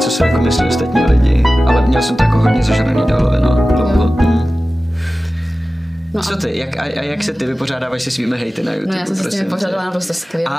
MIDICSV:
0, 0, Header, 1, 4, 480
1, 0, Start_track
1, 0, Key_signature, 4, "major"
1, 0, Tempo, 498753
1, 197, Time_signature, 4, 2, 24, 8
1, 10145, End_track
2, 0, Start_track
2, 0, Title_t, "Steel pan"
2, 0, Program_c, 0, 114
2, 205, Note_on_c, 0, 76, 106
2, 567, Note_on_c, 0, 78, 94
2, 574, Note_off_c, 0, 76, 0
2, 917, Note_on_c, 0, 80, 101
2, 931, Note_off_c, 0, 78, 0
2, 1393, Note_on_c, 0, 83, 120
2, 1411, Note_off_c, 0, 80, 0
2, 1627, Note_on_c, 0, 81, 103
2, 1642, Note_off_c, 0, 83, 0
2, 1879, Note_off_c, 0, 81, 0
2, 1883, Note_on_c, 0, 80, 99
2, 2111, Note_on_c, 0, 81, 112
2, 2127, Note_off_c, 0, 80, 0
2, 2361, Note_off_c, 0, 81, 0
2, 2368, Note_on_c, 0, 78, 99
2, 2586, Note_off_c, 0, 78, 0
2, 2610, Note_on_c, 0, 76, 89
2, 2827, Note_off_c, 0, 76, 0
2, 2850, Note_on_c, 0, 75, 73
2, 2899, Note_off_c, 0, 75, 0
2, 2910, Note_on_c, 0, 75, 53
2, 2978, Note_off_c, 0, 75, 0
2, 2992, Note_on_c, 0, 75, 67
2, 3046, Note_off_c, 0, 75, 0
2, 3058, Note_on_c, 0, 75, 52
2, 3123, Note_off_c, 0, 75, 0
2, 3135, Note_on_c, 0, 75, 59
2, 3194, Note_off_c, 0, 75, 0
2, 3206, Note_on_c, 0, 75, 53
2, 3268, Note_off_c, 0, 75, 0
2, 3280, Note_on_c, 0, 75, 61
2, 3333, Note_off_c, 0, 75, 0
2, 3344, Note_on_c, 0, 75, 51
2, 3411, Note_off_c, 0, 75, 0
2, 3428, Note_on_c, 0, 75, 60
2, 3489, Note_off_c, 0, 75, 0
2, 3500, Note_on_c, 0, 75, 53
2, 3556, Note_off_c, 0, 75, 0
2, 3567, Note_on_c, 0, 75, 63
2, 3628, Note_off_c, 0, 75, 0
2, 3640, Note_on_c, 0, 75, 59
2, 3703, Note_off_c, 0, 75, 0
2, 4033, Note_on_c, 0, 80, 85
2, 8783, Note_off_c, 0, 80, 0
2, 10145, End_track
3, 0, Start_track
3, 0, Title_t, "Steel pan"
3, 0, Program_c, 1, 114
3, 0, Note_on_c, 1, 60, 97
3, 0, Note_on_c, 1, 63, 82
3, 0, Note_on_c, 1, 66, 106
3, 174, Note_off_c, 1, 60, 0
3, 175, Note_off_c, 1, 63, 0
3, 178, Note_off_c, 1, 66, 0
3, 315, Note_on_c, 1, 59, 76
3, 315, Note_on_c, 1, 64, 71
3, 323, Note_on_c, 1, 68, 82
3, 388, Note_off_c, 1, 59, 0
3, 388, Note_off_c, 1, 64, 0
3, 392, Note_off_c, 1, 68, 0
3, 439, Note_on_c, 1, 59, 82
3, 442, Note_on_c, 1, 64, 75
3, 447, Note_on_c, 1, 68, 92
3, 584, Note_off_c, 1, 59, 0
3, 585, Note_off_c, 1, 64, 0
3, 588, Note_off_c, 1, 68, 0
3, 673, Note_on_c, 1, 59, 83
3, 678, Note_on_c, 1, 64, 73
3, 681, Note_on_c, 1, 66, 92
3, 821, Note_off_c, 1, 59, 0
3, 823, Note_off_c, 1, 64, 0
3, 825, Note_off_c, 1, 66, 0
3, 916, Note_on_c, 1, 59, 77
3, 923, Note_on_c, 1, 64, 76
3, 925, Note_on_c, 1, 68, 84
3, 1206, Note_off_c, 1, 59, 0
3, 1209, Note_off_c, 1, 64, 0
3, 1210, Note_off_c, 1, 68, 0
3, 1390, Note_on_c, 1, 59, 77
3, 1396, Note_on_c, 1, 64, 71
3, 1401, Note_on_c, 1, 68, 86
3, 1467, Note_off_c, 1, 59, 0
3, 1470, Note_off_c, 1, 64, 0
3, 1472, Note_off_c, 1, 68, 0
3, 1511, Note_on_c, 1, 59, 75
3, 1515, Note_on_c, 1, 64, 72
3, 1520, Note_on_c, 1, 68, 83
3, 1586, Note_off_c, 1, 59, 0
3, 1587, Note_off_c, 1, 64, 0
3, 1590, Note_off_c, 1, 68, 0
3, 1627, Note_on_c, 1, 59, 83
3, 1632, Note_on_c, 1, 64, 72
3, 1635, Note_on_c, 1, 68, 90
3, 1778, Note_off_c, 1, 59, 0
3, 1781, Note_off_c, 1, 64, 0
3, 1782, Note_off_c, 1, 68, 0
3, 1867, Note_on_c, 1, 59, 80
3, 1875, Note_on_c, 1, 64, 72
3, 1879, Note_on_c, 1, 68, 88
3, 2089, Note_off_c, 1, 59, 0
3, 2092, Note_off_c, 1, 64, 0
3, 2094, Note_off_c, 1, 68, 0
3, 2233, Note_on_c, 1, 60, 71
3, 2241, Note_on_c, 1, 64, 66
3, 2245, Note_on_c, 1, 69, 81
3, 2307, Note_off_c, 1, 60, 0
3, 2311, Note_off_c, 1, 64, 0
3, 2313, Note_off_c, 1, 69, 0
3, 2350, Note_on_c, 1, 60, 83
3, 2356, Note_on_c, 1, 64, 76
3, 2361, Note_on_c, 1, 69, 93
3, 2499, Note_off_c, 1, 60, 0
3, 2502, Note_off_c, 1, 64, 0
3, 2505, Note_off_c, 1, 69, 0
3, 2586, Note_on_c, 1, 60, 86
3, 2591, Note_on_c, 1, 64, 71
3, 2598, Note_on_c, 1, 69, 86
3, 2737, Note_off_c, 1, 60, 0
3, 2740, Note_off_c, 1, 64, 0
3, 2743, Note_off_c, 1, 69, 0
3, 2828, Note_on_c, 1, 60, 72
3, 2835, Note_on_c, 1, 64, 75
3, 2836, Note_on_c, 1, 69, 89
3, 3072, Note_off_c, 1, 60, 0
3, 3076, Note_off_c, 1, 64, 0
3, 3076, Note_off_c, 1, 69, 0
3, 3310, Note_on_c, 1, 59, 72
3, 3314, Note_on_c, 1, 63, 70
3, 3318, Note_on_c, 1, 66, 82
3, 3387, Note_off_c, 1, 59, 0
3, 3389, Note_off_c, 1, 63, 0
3, 3391, Note_off_c, 1, 66, 0
3, 3436, Note_on_c, 1, 59, 72
3, 3440, Note_on_c, 1, 63, 67
3, 3442, Note_on_c, 1, 68, 80
3, 3508, Note_off_c, 1, 59, 0
3, 3510, Note_off_c, 1, 63, 0
3, 3511, Note_off_c, 1, 68, 0
3, 3547, Note_on_c, 1, 59, 83
3, 3556, Note_on_c, 1, 63, 77
3, 3558, Note_on_c, 1, 66, 87
3, 3698, Note_off_c, 1, 59, 0
3, 3703, Note_off_c, 1, 63, 0
3, 3704, Note_off_c, 1, 66, 0
3, 3790, Note_on_c, 1, 59, 76
3, 3794, Note_on_c, 1, 63, 71
3, 3802, Note_on_c, 1, 66, 80
3, 4010, Note_off_c, 1, 59, 0
3, 4012, Note_off_c, 1, 63, 0
3, 4016, Note_off_c, 1, 66, 0
3, 4020, Note_on_c, 1, 59, 88
3, 4036, Note_on_c, 1, 64, 79
3, 4058, Note_on_c, 1, 68, 92
3, 8770, Note_off_c, 1, 59, 0
3, 8786, Note_off_c, 1, 64, 0
3, 8808, Note_off_c, 1, 68, 0
3, 10145, End_track
4, 0, Start_track
4, 0, Title_t, "Upright bass"
4, 0, Program_c, 2, 32
4, 192, Note_on_c, 2, 28, 108
4, 499, Note_off_c, 2, 28, 0
4, 552, Note_on_c, 2, 28, 84
4, 959, Note_off_c, 2, 28, 0
4, 1035, Note_on_c, 2, 35, 108
4, 1846, Note_off_c, 2, 35, 0
4, 2111, Note_on_c, 2, 33, 108
4, 2419, Note_off_c, 2, 33, 0
4, 2476, Note_on_c, 2, 33, 88
4, 2882, Note_off_c, 2, 33, 0
4, 2964, Note_on_c, 2, 33, 100
4, 3061, Note_off_c, 2, 33, 0
4, 3071, Note_on_c, 2, 35, 112
4, 3478, Note_off_c, 2, 35, 0
4, 3555, Note_on_c, 2, 37, 93
4, 3772, Note_off_c, 2, 37, 0
4, 3793, Note_on_c, 2, 39, 87
4, 4011, Note_off_c, 2, 39, 0
4, 4039, Note_on_c, 2, 40, 100
4, 8789, Note_off_c, 2, 40, 0
4, 10145, End_track
0, 0, End_of_file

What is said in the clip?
co se jako myslí ostatní lidi. Ale měl jsem to jako hodně zažraný do hlavy, no. Dlouho. Jo. Hm. No Co ty? Jak, a, a, jak se ty vypořádáváš se svými hejty na YouTube? No já jsem se s tím vypořádala naprosto skvěle. A,